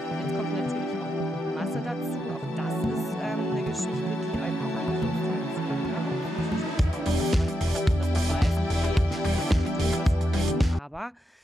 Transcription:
0.00 0.21 E3 medium
0.00 2.11 E3 medium
0.00 0.21 B3 medium
0.00 0.22 D4 medium
0.00 2.11 D4 medium
0.00 0.22 G4 medium
0.00 2.11 G5 medium
0.11 0.16 E3 medium
0.24 0.33 D3 loud
0.24 1.03 E3 medium
0.24 1.03 B3 medium
0.24 1.03 D4 medium
0.24 1.04 G4 loud
0.38 0.44 E3 medium
0.51 0.65 G3 medium
0.66 0.78 D3 medium
0.79 0.88 E3 medium
0.93 1.06 G3 medium
1.05 1.15 D3 medium
1.05 2.13 E3 medium
1.05 2.14 B3 medium
1.05 2.14 D4 medium
1.05 2.14 G4 medium
1.20 1.25 E3 medium
1.33 1.43 D3 medium
1.47 1.53 E3 medium
1.60 1.74 G3 medium
1.75 1.87 D3 medium
1.88 1.97 E3 medium
2.02 2.15 G3 medium
2.15 2.25 C#3 medium
2.15 6.75 F#3 medium
2.15 6.75 E4 medium
2.15 6.75 A5 medium
2.29 2.35 E3 medium
2.42 2.52 C#3 medium
2.42 3.21 E3 medium
2.42 3.21 A3 medium
2.42 3.22 C#4 medium
2.42 3.22 F#4 loud
2.42 riser medium
2.57 2.62 E3 medium
2.70 2.83 F#3 medium
2.84 2.97 C#3 medium
2.84 high conga medium
2.97 3.06 E3 medium
3.12 3.24 F#3 medium
3.23 3.34 C#3 medium
3.23 4.57 E3 medium
3.23 4.58 A3 medium
3.23 4.58 C#4 medium
3.23 4.58 F#4 medium
3.39 3.44 E3 medium
3.52 3.61 C#3 loud
3.66 3.71 E3 medium
3.66 high conga medium
3.66 low conga medium
3.79 3.93 F#3 medium
3.93 4.06 C#3 medium
4.06 4.15 E3 medium
4.20 4.33 F#3 medium
4.33 4.43 C#3 medium
4.33 high conga medium
4.33 low conga medium
4.47 4.53 E3 loud
4.60 4.70 C#3 loud
4.60 5.39 E3 medium
4.60 5.39 A3 medium
4.60 5.40 C#4 medium
4.60 5.40 F#4 medium
4.75 4.80 E3 medium
4.88 5.02 F#3 loud
4.88 low conga medium
5.02 5.15 C#3 medium
5.02 high conga medium
5.02 low conga medium
5.15 5.25 E3 medium
5.30 5.42 F#3 medium
5.42 5.52 C#3 medium
5.42 6.36 E3 medium
5.42 6.36 A3 medium
5.42 6.37 C#4 medium
5.42 6.37 F#4 medium
5.57 5.62 E3 medium
5.70 5.79 C#3 loud
5.84 5.89 E3 medium
5.84 high conga medium
5.97 6.06 E3 loud
6.11 6.24 C#3 medium
6.25 6.34 E3 medium
6.38 6.52 E3 medium
6.38 6.47 E3 medium
6.38 6.52 A3 medium
6.38 6.53 C#4 medium
6.38 6.53 A4 medium
6.38 low conga medium
6.52 6.61 F#3 medium
6.52 high conga medium
6.66 6.74 E3 medium
6.79 6.89 E2 medium
6.79 6.88 D3 loud
6.79 7.58 E3 loud
6.79 7.58 B3 medium
6.79 7.58 D4 medium
6.79 10.79 E4 medium
6.79 7.59 G4 loud
6.79 10.79 D5 medium
6.79 10.79 G5 medium
6.79 kick loud
6.79 closed hi-hat medium
6.93 6.98 E3 medium
6.93 closed hi-hat medium
7.06 7.16 E1 medium
7.06 7.20 G3 loud
7.06 open hi-hat loud
7.20 7.33 D3 medium
7.33 7.44 E2 loud
7.33 7.43 E3 medium
7.33 kick medium
7.33 snare loud
7.33 closed hi-hat medium
7.48 7.60 G3 medium
7.48 closed hi-hat medium
7.60 7.70 E1 loud
7.60 7.70 D3 medium
7.60 8.94 E3 medium
7.60 8.94 B3 medium
7.60 8.95 D4 medium
7.60 8.95 G4 medium
7.60 open hi-hat loud
7.75 7.80 E3 loud
7.75 closed hi-hat medium
7.87 8.17 E2 medium
7.87 7.97 D3 loud
7.87 kick loud
7.87 closed hi-hat medium
8.03 8.08 E3 medium
8.03 closed hi-hat medium
8.15 8.34 E1 medium
8.15 8.29 G3 loud
8.15 open hi-hat loud
8.30 8.42 D3 medium
8.30 closed hi-hat medium
8.42 8.61 E2 medium
8.42 8.52 E3 medium
8.42 kick loud
8.42 snare loud
8.42 closed hi-hat loud
8.57 8.69 G3 medium
8.70 8.89 E1 loud
8.70 8.79 D3 medium
8.70 open hi-hat loud
8.84 8.89 E3 loud
8.84 closed hi-hat medium
8.96 9.07 E2 loud
8.96 9.06 D3 loud
8.96 9.76 E3 loud
8.96 9.76 B3 medium
8.96 9.76 D4 medium
8.96 9.77 G4 loud
8.96 kick loud
8.96 closed hi-hat medium
9.11 9.16 E3 medium
9.11 snare soft
9.11 closed hi-hat soft
9.24 9.34 E1 medium
9.24 9.38 G3 loud
9.24 open hi-hat loud
9.38 9.51 D3 medium
9.38 muted fingered electric bass stroke soft
9.51 9.62 E2 loud
9.51 9.61 E3 medium
9.51 kick loud
9.51 snare loud
9.66 9.78 G3 medium
9.66 closed hi-hat soft
9.79 9.89 E1 loud
9.79 9.88 D3 medium
9.79 10.79 E3 medium
9.79 10.79 B3 medium
9.79 10.79 D4 medium
9.79 10.79 G4 medium
9.79 open hi-hat loud
9.93 9.98 E3 loud
9.93 closed hi-hat medium
10.06 10.35 E2 medium
10.06 10.15 D3 loud
10.06 kick loud
10.06 closed hi-hat medium
10.21 10.26 E3 medium
10.21 closed hi-hat medium
10.33 10.47 E1 medium
10.33 10.47 G3 loud
10.33 open hi-hat loud
10.48 10.60 D3 medium
10.48 muted fingered electric bass stroke soft
10.48 closed hi-hat medium
10.61 10.79 E2 medium
10.61 10.70 E3 medium
10.61 kick loud
10.61 snare loud
10.61 closed hi-hat medium
10.75 10.79 G3 medium

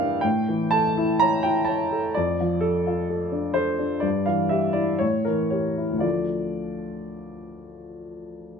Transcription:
0.00 0.21 G2 medium
0.00 0.27 E3 soft
0.00 0.27 D4 soft
0.00 0.26 E4 soft
0.00 0.27 A#4 soft
0.00 0.27 D5 medium
0.00 0.27 E5 medium
0.00 0.23 F5 medium
0.00 0.21 G5 medium
0.21 2.11 A2 medium
0.21 0.71 G5 medium
0.49 0.87 E3 soft
0.71 1.11 A4 soft
0.71 1.19 A5 medium
0.97 1.35 E4 soft
1.20 1.59 C#5 soft
1.20 1.44 A#5 medium
1.43 1.82 E4 soft
1.43 1.67 G5 medium
1.65 2.06 C#5 soft
1.65 2.14 A5 medium
1.92 2.16 A4 soft
2.14 4.01 F2 soft
2.14 2.63 D5 medium
2.40 2.78 F3 soft
2.61 3.08 A4 medium
2.87 3.24 F4 soft
3.10 3.47 A4 soft
3.32 3.70 D4 soft
3.54 3.94 A4 soft
3.54 4.02 C5 medium
3.79 4.03 D4 soft
4.00 4.98 G2 soft
4.00 4.26 D5 medium
4.26 4.66 E3 soft
4.26 4.51 F5 medium
4.49 4.91 G4 soft
4.49 4.75 E5 medium
4.73 5.01 E4 soft
4.73 5.00 D5 medium
4.99 6.00 A2 soft
4.99 5.25 C#5 medium
5.25 5.67 E3 soft
5.25 5.51 A#4 soft
5.50 5.93 G4 soft
5.50 6.03 C#5 soft
5.77 6.03 E4 soft
5.92 8.60 D2 soft
5.99 8.60 F3 soft
5.99 8.60 A3 soft
5.99 8.60 F4 soft
5.99 8.60 D5 medium

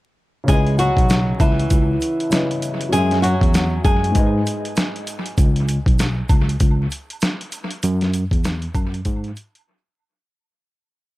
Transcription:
0.44 2.26 C#3 medium
0.44 2.27 C#4 medium
0.48 0.88 C#2 loud
0.48 0.76 G#3 medium
0.48 2.28 E4 medium
0.48 0.76 G#4 loud
0.48 2.29 B4 medium
0.48 kick loud
0.48 closed hi-hat medium
0.48 shaker medium
0.52 2.30 D#5 medium
0.67 closed hi-hat soft
0.78 1.37 F#3 medium
0.78 1.36 F#4 medium
0.78 closed hi-hat medium
0.78 shaker medium
0.97 1.32 B1 medium
0.97 kick medium
0.97 closed hi-hat medium
1.09 snare loud
1.09 closed hi-hat medium
1.09 shaker medium
1.40 1.65 C#2 medium
1.40 2.90 E3 medium
1.40 2.89 E4 medium
1.40 kick loud
1.40 closed hi-hat medium
1.40 high woodblock medium
1.40 shaker medium
1.59 closed hi-hat medium
1.70 1.96 C#2 medium
1.70 kick medium
1.70 closed hi-hat medium
1.70 shaker medium
2.01 closed hi-hat medium
2.01 shaker soft
2.20 closed hi-hat soft
2.30 2.92 C#3 medium
2.30 2.89 C#4 medium
2.30 2.93 E4 medium
2.30 2.94 B4 medium
2.30 snare loud
2.30 closed hi-hat medium
2.30 shaker medium
2.34 2.94 D#5 medium
2.51 closed hi-hat soft
2.62 closed hi-hat medium
2.62 shaker soft
2.81 closed hi-hat medium
2.88 4.11 F#3 medium
2.88 4.12 C#4 medium
2.88 3.20 G#4 loud
2.93 3.34 F#2 loud
2.93 3.21 G#3 medium
2.93 4.14 F#4 medium
2.93 4.13 G#4 medium
2.93 closed hi-hat medium
2.93 shaker medium
2.97 4.15 E5 medium
3.11 snare soft
3.11 closed hi-hat soft
3.22 3.81 F#3 medium
3.22 3.80 F#4 medium
3.22 closed hi-hat medium
3.22 shaker medium
3.41 3.77 E2 loud
3.41 kick medium
3.41 closed hi-hat medium
3.54 snare loud
3.54 closed hi-hat medium
3.54 shaker medium
3.85 4.10 F#2 medium
3.85 4.73 G#3 medium
3.85 4.73 G#4 medium
3.85 kick loud
3.85 closed hi-hat medium
3.85 high woodblock medium
3.85 shaker medium
4.04 closed hi-hat medium
4.10 5.33 G#2 medium
4.10 5.34 G#3 medium
4.14 4.41 G#2 loud
4.14 5.35 D#4 medium
4.14 5.36 B4 medium
4.14 kick medium
4.14 closed hi-hat medium
4.14 shaker medium
4.18 5.37 D#5 medium
4.46 closed hi-hat medium
4.46 shaker soft
4.65 closed hi-hat medium
4.76 snare loud
4.76 closed hi-hat medium
4.76 shaker medium
4.96 closed hi-hat soft
5.07 closed hi-hat medium
5.07 shaker medium
5.26 closed hi-hat medium
5.38 5.78 C#2 loud
5.38 kick loud
5.38 closed hi-hat medium
5.38 shaker medium
5.56 closed hi-hat soft
5.68 closed hi-hat medium
5.68 shaker medium
5.86 6.22 B1 medium
5.86 kick medium
5.86 closed hi-hat medium
5.99 snare loud
5.99 closed hi-hat medium
5.99 shaker medium
6.29 6.55 C#2 medium
6.29 kick loud
6.29 closed hi-hat medium
6.29 high woodblock medium
6.29 shaker medium
6.49 closed hi-hat medium
6.60 6.86 C#2 medium
6.60 kick medium
6.60 closed hi-hat medium
6.60 shaker medium
6.91 closed hi-hat medium
6.91 shaker soft
7.10 closed hi-hat medium
7.21 snare loud
7.21 closed hi-hat medium
7.21 shaker medium
7.41 closed hi-hat soft
7.52 closed hi-hat medium
7.52 shaker soft
7.71 closed hi-hat medium
7.83 8.23 F#2 loud
7.83 closed hi-hat medium
7.83 shaker medium
8.01 snare soft
8.01 closed hi-hat soft
8.13 closed hi-hat medium
8.13 shaker medium
8.31 8.67 E2 medium
8.31 kick medium
8.31 closed hi-hat medium
8.44 snare loud
8.44 closed hi-hat medium
8.44 shaker medium
8.62 closed hi-hat soft
8.75 9.00 F#2 medium
8.75 kick loud
8.75 closed hi-hat medium
8.75 high woodblock medium
8.75 shaker medium
8.94 closed hi-hat medium
9.05 9.31 G#2 loud
9.05 kick medium
9.05 closed hi-hat medium
9.05 shaker medium
9.24 closed hi-hat soft
9.36 closed hi-hat medium
9.36 shaker soft
9.55 closed hi-hat medium

